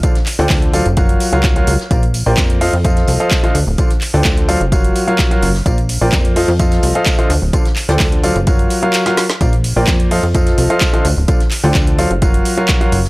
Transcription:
<<
  \new Staff \with { instrumentName = "Upright piano" } { \time 4/4 \key d \phrygian \tempo 4 = 128 <d f' a' c'' d'' f''>16 r8 <d f' a' c'' d'' g''>8. <ges f' a' c'' d'' f''>16 r16 <ges f' ges' bes' des'' f''>8. <ges f' ges' bes' des'' f''>8 <ges f' ges' bes' des'' f''>16 r8 | <bes f' bes' c'' d'' f''>16 r8 <bes f' bes' c'' d'' g''>8. <f f' a' c'' ees'' f''>16 r16 <f f' a' c'' ees'' f''>8. <f f' a' c'' ees'' f''>8 <d f' a' c'' ees'' f''>16 r8 | <d f' a' c'' d'' f''>16 r8 <d f' a' c'' d'' g''>8. <ges f' a' c'' d'' f''>16 r16 <ges f' ges' bes' des'' f''>8. <ges f' ges' bes' des'' f''>8 <ges f' ges' bes' des'' f''>16 r8 | <bes f' bes' c'' d'' f''>16 r8 <bes f' bes' c'' d'' g''>8. <f f' a' c'' ees'' f''>16 r16 <f f' a' c'' ees'' f''>8. <f f' a' c'' ees'' f''>8 <d f' a' c'' ees'' f''>16 r8 |
<d f' a' c'' d'' f''>16 r8 <d f' a' c'' d'' g''>8. <ges f' a' c'' d'' f''>16 r16 <ges f' ges' bes' des'' f''>8. <ges f' ges' bes' des'' f''>8 <ges f' ges' bes' des'' f''>16 r8 | <bes f' bes' c'' d'' f''>16 r8 <bes f' bes' c'' d'' g''>8. <f f' a' c'' ees'' f''>16 r16 <f f' a' c'' ees'' f''>8. <f f' a' c'' ees'' f''>8 <d f' a' c'' ees'' f''>16 r8 | <d f' a' c'' d'' f''>16 r8 <d f' a' c'' d'' g''>8. <ges f' a' c'' d'' f''>16 r16 <ges f' ges' bes' des'' f''>8. <ges f' ges' bes' des'' f''>8 <ges f' ges' bes' des'' f''>16 r8 | }
  \new Staff \with { instrumentName = "Analog synth bass" } { \clef bass \time 4/4 \key d \phrygian r8. d,16 d,8. ges,,8. r16 des,8. des,16 r16 | bes,,8. bes,,16 f,8. f,8. c,16 r8. d,16 d,,16 | r8. d,16 d,8. ges,,8. r4 ges,,8 | bes,,8. bes,,16 f,8. f,8. c,16 r8. d,16 d,,16 |
r8. d,16 d,8. ges,,8. r4. | bes,,8. bes,,16 f,8. f,8. c,16 r8. d,16 d,,16 | r8. d,16 d,8. ges,,8. r4 ges,,8 | }
  \new DrumStaff \with { instrumentName = "Drums" } \drummode { \time 4/4 <hh bd tamb>16 <hh sn>16 <hc hho tamb>16 hh16 <hc hho bd sn tamb>16 hh16 <hho tamb>16 hh16 <hh bd tamb>16 hh16 <hho tamb>16 hh16 <hc hh bd sn tamb>16 hh16 <hho tamb>16 <hh sn>16 | <hh bd tamb>16 hh16 <hho tamb>8 <hc hh bd sn tamb>16 hh16 hho16 hh16 <hh bd tamb>16 <hh sn>16 <hho tamb>16 hh16 <hc hh bd sn tamb>16 hh16 <hho tamb>8 | <hh bd tamb>16 <hh sn>16 <hc hho tamb>16 hh16 <hc hh bd sn tamb>16 hh16 <hho tamb>16 hh16 <hh bd tamb>16 hh16 <hho tamb>16 hh16 <hc hh bd sn tamb>16 hh16 <hho tamb>16 sn16 | <hh bd tamb>16 hh16 <hho tamb>8 <hc hh bd sn tamb>16 hh16 hho16 hh16 <hh bd tamb>16 <hh sn>16 <hho tamb>16 hh16 <hc hh bd sn tamb>16 hh16 <hho tamb>8 |
<hh bd tamb>16 <hh sn>16 <hc hho tamb>16 hh16 <hc hho bd sn tamb>16 hh16 <hho tamb>16 hh16 <hh bd tamb>16 hh16 <hho tamb>16 hh16 <hc hh sn tamb>16 <hh sn>16 <hho sn tamb>16 <hh sn>16 | <hh bd tamb>16 hh16 <hho tamb>8 <hc hh bd sn tamb>16 hh16 hho16 hh16 <hh bd tamb>16 <hh sn>16 <hho tamb>16 hh16 <hc hh bd sn tamb>16 hh16 <hho tamb>8 | <hh bd tamb>16 <hh sn>16 <hc hho tamb>16 hh16 <hc hh bd sn tamb>16 hh16 <hho tamb>16 hh16 <hh bd tamb>16 hh16 <hho tamb>16 hh16 <hc hh bd sn tamb>16 hh16 <hho tamb>16 sn16 | }
>>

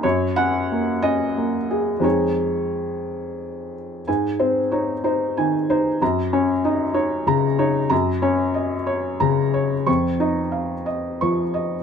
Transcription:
\new Staff \with { instrumentName = "Felt piano" } { \time 6/8 \key des \major \tempo 4. = 60 << { des''8 ges''4 ees''4. | des''2~ des''8 r8 | aes''8 c''8 des''8 c''8 aes''8 c''8 | bes''8 des''8 ees''8 des''8 bes''8 des''8 |
bes''8 des''8 ees''8 des''8 bes''8 des''8 | des'''8 ees''8 f''8 ees''8 des'''8 ees''8 | } \\ { ges,8 des'8 bes8 des'8 bes8 aes'8 | <f, aes ees' aes'>2. | aes,8 c'8 ees'8 ees'8 ees8 ees'8 | ges,8 des'8 ees'8 ees'8 des8 ees'8 |
ges,8 des'4 r8 des4 | f,8 ees'4 r8 f4 | } >> }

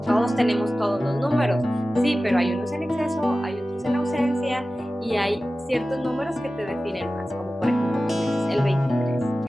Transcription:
\new Staff \with { instrumentName = "Steel-string acoustic guitar" } { \time 6/8 \key a \mixolydian \tempo 4. = 63 << { <b cis' e'>8 b2~ b8 | <b g'>8 b4 e'8 <b g'>4 | <b d' g'>8 b2~ b8 | e'8 e'8 d'2 |
<e b cis' e'>8 d'16 e'16 cis'2 | } \\ { a,4. cis8 b,8 a,8 | g,2. | g,4. g,8 fis,8 e,8 | d,4. e,8 fis,8 g,8 |
a,4. cis8 b,8 a,8 | } >> }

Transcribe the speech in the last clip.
todos tenemos todos los números, sí, pero hay unos en exceso, hay otros en ausencia y hay ciertos números que te definen más, como por ejemplo tú me dices, el 23.